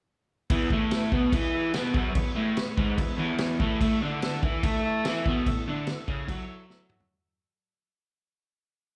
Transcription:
0.50 E2 E3 G#4 B4 E5, kick, crash
0.70 A2 A3 G#4 B4 E5, kick
0.91 G#4 B4 E5, snare, crash
1.12 B2 B3 G#4 B4 F#5, kick
1.32 E3 E4 G#4 B4 D#5, kick, crash
1.53 G#4 B4 E5
1.74 B2 B3 G#4 B4 F#5, snare, crash
1.93 F#2 F#3 G#4 B4 E5, kick
2.14 E2 G#4 B4 C#5, kick, crash
2.35 A2 A3 G#4 B4 E5
2.56 G#4 B4 C#5, snare, crash
2.76 G#2 G#3 G#4 B4 F#5, kick
2.96 E2 G#4 B4 E5, kick, crash
3.16 E2 E3 G#4 B4 C#5 A5
3.38 G#4 B4 C#5 G#5, snare, crash
3.59 A2 A3 G#4 B4 E5, kick
3.80 A2 A3 E4 A4 E5, kick, crash
4.02 D3 D4 E4 A4 E5
4.22 E4 A4 E5, snare, crash
4.42 E3 E4 A4 E5, kick
4.62 A3 E4 A4 E5, kick, crash
4.85 E4 A4 E5
5.03 E3 E4 A4 E5, snare, crash
5.24 B2 B3 E4 A4 E5, kick
5.46 A2 E4 A4 E5, kick, crash
5.66 D3 D4 E4 A4 E5
5.86 E4 A4 E5, snare, crash
6.06 C#3 C#4 E4 A4 E5, kick
6.28 F#3 E4 F#4 A4 E5, kick, crash
6.48 E4 A4 E5
6.70 E4 A4 E5, snare
6.89 E4 A4 E5, mid tom
7.00 floor tom

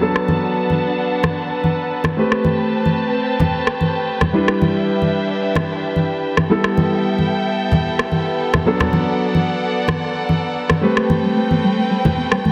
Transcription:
Already playing: B4 A5
0.00 F#3 B3 D4 A4 F#5
0.16 cross-stick
0.28 high conga
0.70 high conga
1.23 cross-stick, high conga
1.64 high conga
2.04 cross-stick, high conga
2.17 A3 C4 G4 B4 G5 A5
2.32 cross-stick
2.44 high conga
2.86 high conga
3.40 high conga, low conga
3.67 cross-stick
3.81 high conga
4.21 cross-stick, high conga, low conga
4.33 G3 D4 E4 B4 E5
4.48 cross-stick
4.62 high conga
5.02 high conga
5.55 cross-stick, high conga
5.96 high conga
6.37 cross-stick, high conga
6.49 G3 B3 E4 A4 E5 G5
6.64 cross-stick
6.77 high conga
7.18 high conga
7.72 high conga, low conga
7.99 cross-stick
8.12 high conga
8.54 cross-stick, high conga, low conga
8.65 F#3 B3 D4 A4 D5 F#5
8.80 cross-stick, low conga
8.93 high conga
9.35 high conga
9.88 cross-stick, high conga
10.29 high conga
10.70 cross-stick, high conga
10.81 G3 A3 C4 G4 B4 G5
10.97 A3, cross-stick
11.10 B3, high conga
11.24 G3
11.37 A3
11.51 B3, high conga
11.64 G3
11.78 A3
11.91 G3
12.05 A3, high conga, low conga
12.18 B3
12.32 G3, cross-stick
12.45 A3, high conga

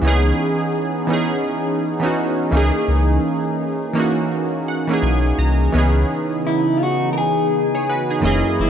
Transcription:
0.01 C#2 E3 B3 C#4 D#4
0.06 D#4 G#4
1.07 E3 B3 C#4
1.12 D#4 G#4
2.00 E3 B3 C#4
2.04 D#4 F#4
2.51 C#2 E3 A#3 C#4
2.55 D#4 G#4
2.88 C#2
3.93 E3 A#3 C#4
3.98 D#4 F#4
4.68 F#5
4.87 E3 A#3 C#4
4.92 D#4 G#4
5.02 B1 G#5
5.38 C2 A#5
5.72 C#2 C#3 E3 B3 C#4 D#4
5.77 D#4 G#4
6.47 E4
6.77 F4
6.83 F#4
7.13 A#4
7.18 G#4
7.75 G#4 C#5
7.89 F#4 B4
8.10 D#4 G#4
8.20 F#1 F#2 E3 G#3 A#3 C#4 E4
8.25 G#4 D#5
8.59 F#1 E4

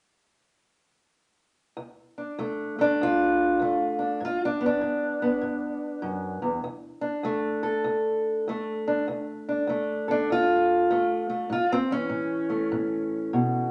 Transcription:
1.77 D2
2.18 D4
2.39 D2 A3
2.79 A3 D4
3.01 D2 F4
3.59 D2 A3
3.99 D4
4.20 G2
4.25 F4
4.45 D4
4.61 B3
4.66 D4
4.81 G2
5.22 B3
5.41 G2
6.02 F#2
6.42 E2
6.64 D2
7.01 D4
7.23 D2 A3
7.63 A4
7.84 D2
8.48 D2 A3
8.88 D4
9.08 D2
9.49 D4
9.67 D2 A3
10.08 D4 A4
10.30 D2 F4
10.90 D2 A3
11.30 A3
11.50 A2 F4
11.72 C4
11.91 E3 C#4
12.10 A2
12.50 A3
12.72 A2
13.33 B2

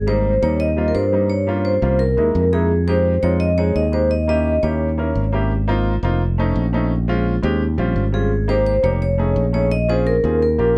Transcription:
Already playing: G#1
0.07 G3 A#3 C4 D#4 C5
0.42 D#2 G3 A#3 C4 D#4 C#5
0.60 D#5
0.77 G3 A#3 C4 F4
0.88 A#4
0.95 G2 C5
1.12 G3 A#3 C4 D#4
1.30 C#5
1.47 G3 A#3 C#4 F4
1.65 C5
1.82 C2 G3 A#3 C#4 F4
1.99 A#4
2.17 D#2 G#3 A#3 D#4 E4
2.35 F2
2.52 G#3 A#3 D#4 E4 G#4
2.87 G#3 C4 D#4 G4 C5
3.23 F2 G#3 C4 D#4 F4 C#5
3.40 D#5
3.58 G#3 C4 D#4 G#4 C#5
3.76 D#2 D#5
3.92 G#3 C4 D#4 G4 C5
4.11 D#5
4.27 A#3 C#4 E4 G4 D#5
4.63 D#2 A#3 C#4 E4 G4 C#5
4.98 A#3 C#4 E4 A#4
5.15 G#1
5.32 A#3 C#4 E4 G4
5.67 A#3 C4 D#4 F4
6.03 F1 A#3 C4 D#4 F4
6.38 A3 C4 C#4 D#4
6.56 A#1
6.73 A3 C4 C#4 D#4
7.08 G#3 C4 C#4 F4
7.43 D#2 G#3 C4 C#4 G4
7.78 A#1 G3 C4 C#4 F4
7.96 G#1
8.12 G3 C4 C#4 F4 G#4
8.48 A#3 C4 D#4 G4 C5
8.66 C5
8.83 F1 A#3 C4 D#4 G4 C#5
9.02 C#5
9.18 A3 C#4 D#4 G#4
9.36 A#1
9.53 A3 C#4 D#4 G#4 C#5
9.71 D#5
9.88 C4 C#4 F4 G#4 C5
10.07 A#4
10.23 D#2 C4 C#4 F4 G#4
10.43 A#4
10.58 A#1 A#3 C#4 F4 G4

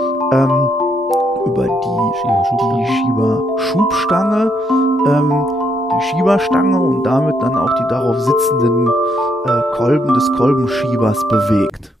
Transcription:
Already playing: C4 F4 D5 C6
0.20 A5 C6
0.49 D5 C6
0.80 F4 A5
1.10 B4 G5
1.40 G4
1.68 F5 A5
1.98 B5
2.27 F5 G5
2.58 G4 B5
2.88 C4 C6
3.18 A4
3.49 E5
3.79 B5 C6
3.92 D6
4.09 E5 E6
4.39 A4
4.70 C4 C6
4.99 A4 B5
5.30 F5 A5
5.60 C6
5.90 F5 A5
6.20 A4
6.51 C4 C6
6.80 G4
7.10 E5
7.40 C6
7.54 D6
7.67 E5 E6
8.00 G4
8.27 A4 C6
8.59 F4
8.86 D5 D6
9.18 A5
9.48 D5 E6
9.78 F4
10.08 C4 D6
10.39 G4
10.70 D5
10.99 C6
11.17 D6
11.30 D5 E6
11.60 G4

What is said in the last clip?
ähm, über die Schieberschubstange, die Schieberschubstange ähm, die Schieberstange und damit dann auch die darauf sitzenden äh, Kolben des Kolbenschiebers bewegt.